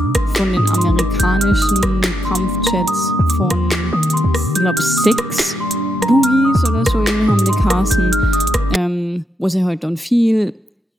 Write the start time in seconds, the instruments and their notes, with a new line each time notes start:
Already playing: ambient pad G#3 C4 D#4, celesta D6
0.04 808-style bass C3
0.15 808-style bass G#1, celesta C6, cross-stick, closed hi-hat
0.36 celesta D6, snare, clap, closed hi-hat
0.57 808-style bass G#2, celesta D#6
0.67 closed hi-hat
0.74 celesta C6, closed hi-hat
0.81 closed hi-hat
0.88 808-style bass G#1
0.99 celesta D6, cross-stick, closed hi-hat
1.09 808-style bass G1
1.19 808-style bass G1, ambient pad G3 A#3 D4, celesta G6, closed hi-hat
1.41 celesta F6, closed hi-hat
1.51 808-style bass G1
1.62 celesta D#6, closed hi-hat
1.69 808-style bass A#1, closed hi-hat
1.76 closed hi-hat
1.83 808-style bass G1, celesta D6, cross-stick, closed hi-hat
2.04 snare, clap
2.25 celesta C6
2.35 closed hi-hat
2.67 celesta A#5, cross-stick, closed hi-hat
2.87 ambient pad D#3 C4 G4, celesta D#6, closed hi-hat
3.08 celesta D#6
3.19 808-style bass D#2
3.29 celesta D6, closed hi-hat
3.40 808-style bass D#3
3.50 808-style bass D#2, celesta C6, cross-stick, closed hi-hat
3.71 celesta D6, snare, clap, closed hi-hat
3.92 808-style bass D#3, celesta D#6
4.03 closed hi-hat
4.10 celesta C6, closed hi-hat
4.17 closed hi-hat
4.24 808-style bass D#2
4.34 celesta D6, cross-stick, open hi-hat
4.45 808-style bass D#3
4.55 ambient pad G3 D4, celesta G6, closed hi-hat
4.77 celesta F6, closed hi-hat
4.97 celesta D#6, closed hi-hat
5.04 closed hi-hat
5.11 closed hi-hat
5.18 celesta D6, cross-stick, closed hi-hat
5.39 snare, clap
5.60 celesta C6
5.71 closed hi-hat
6.02 celesta A#5, cross-stick, closed hi-hat
6.23 ambient pad G#3 C4 D#4, celesta F6, closed hi-hat
6.45 celesta D#6
6.55 808-style bass D#2
6.65 celesta D6, closed hi-hat
6.76 808-style bass C3
6.86 808-style bass G#1, celesta C6, cross-stick, closed hi-hat
7.07 celesta D6, snare, clap, closed hi-hat
7.28 808-style bass G#2, celesta D#6
7.39 closed hi-hat
7.46 celesta C6, closed hi-hat
7.53 closed hi-hat
7.60 808-style bass G#1
7.70 celesta D6, cross-stick, closed hi-hat
7.81 808-style bass G1
7.91 808-style bass G1, ambient pad G3 A#3 D4, celesta G6, closed hi-hat
8.12 celesta F6, closed hi-hat
8.23 808-style bass G1
8.33 celesta D#6, closed hi-hat
8.40 808-style bass A#1, closed hi-hat
8.47 closed hi-hat
8.54 808-style bass G1, celesta D6, cross-stick, closed hi-hat